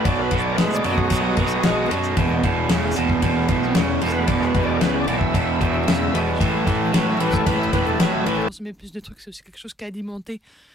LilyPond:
<<
  \new Staff \with { instrumentName = "Tonewheel organ" } { \time 4/4 \key e \major \tempo 4 = 113 << { \tuplet 3/2 { d''8 <ais' b'>8 d''8 <ais' b'>8 d''8 dis''8~ } dis''4.~ dis''16 r16 | r2. \tuplet 3/2 { r4 <ais' b'>8 } | \tuplet 3/2 { d''8 <ais' b'>8 d''8 <ais' b'>8 d''8 e''8~ } e''4.~ e''16 r16 | r4 b'16 e''16 b'16 a'16 b'16 e''16 b'16 a'16 b'16 e''16 b'16 a'16 | } \\ { r4 \tuplet 3/2 { r4 fis'8~ } fis'4. r8 | r1 | r1 | r1 | } >> }
  \new Staff \with { instrumentName = "Overdriven electric guitar" } { \clef bass \time 4/4 \key e \major <b, fis>8 <b, fis>8 <b, gis>8 <b, fis>8 <b, fis>8 <b, fis>8 <b, gis>8 <b, fis>8 | <e, b,>8 <e, b,>8 <e, cis>8 <e, b,>8 <e, b,>8 <e, b,>8 <e, cis>8 <e, b,>8 | <e, b,>8 <e, b,>8 <e, cis>8 <e, b,>8 <e, b,>8 <e, b,>8 <e, cis>8 <e, b,>8 | <a, e>8 <a, e>8 <a, fis>8 <a, e>8 <a, e>8 <a, e>8 <a, fis>8 <a, e>8 | }
  \new Staff \with { instrumentName = "Overdriven electric guitar" } { \clef bass \time 4/4 \key e \major <b, fis>8 <b, fis>8 <b, gis>8 <b, fis>8 <b, fis>8 <b, fis>8 <b, gis>8 <b, fis>8 | <e, b,>8 <e, b,>8 <e, cis>8 <e, b,>8 <e, b,>8 <e, b,>8 <e, cis>8 <e, b,>8 | <e, b,>8 <e, b,>8 <e, cis>8 <e, b,>8 <e, b,>8 <e, b,>8 <e, cis>8 <e, b,>8 | <a, e>8 <a, e>8 <a, fis>8 <a, e>8 <a, e>8 <a, e>8 <a, fis>8 <a, e>8 | }
  \new Staff \with { instrumentName = "Picked electric bass" } { \clef bass \time 4/4 \key e \major b,,8 b,,8 a,8 fis,8 b,,8 b,,8 b,,8 fis,8 | e,,8 e,,8 e,,8 e,,8 e,,8 b,,8 e,,8 e,,8 | e,,8 e,,8 cis,8 b,,8 e,,8 e,,8 e,,8 e,,8 | a,,8 a,,8 a,,8 a,,8 a,,8 e,,8 a,,8 a,,8 | }
  \new DrumStaff \with { instrumentName = "Drums" } \drummode { \time 4/4 <bd cymr>8 <bd cymr>8 <cymr sn>8 cymr16 bd16 <bd cymr>8 <bd cymr>8 <cymr sn>8 cymr8 | <bd cymr>8 <bd cymr>8 <cymr sn>8 cymr16 bd16 <bd cymr>8 <bd cymr>8 <cymr sn>8 cymr8 | <bd cymr>16 sn16 <bd cymr>8 <cymr sn>8 cymr16 bd16 <bd cymr>8 <bd cymr>8 <cymr sn>8 cymr8 | <bd cymr>8 <bd cymr>8 <cymr sn>8 cymr16 bd16 <bd cymr>8 <bd cymr>8 <cymr sn>8 cymr8 | }
>>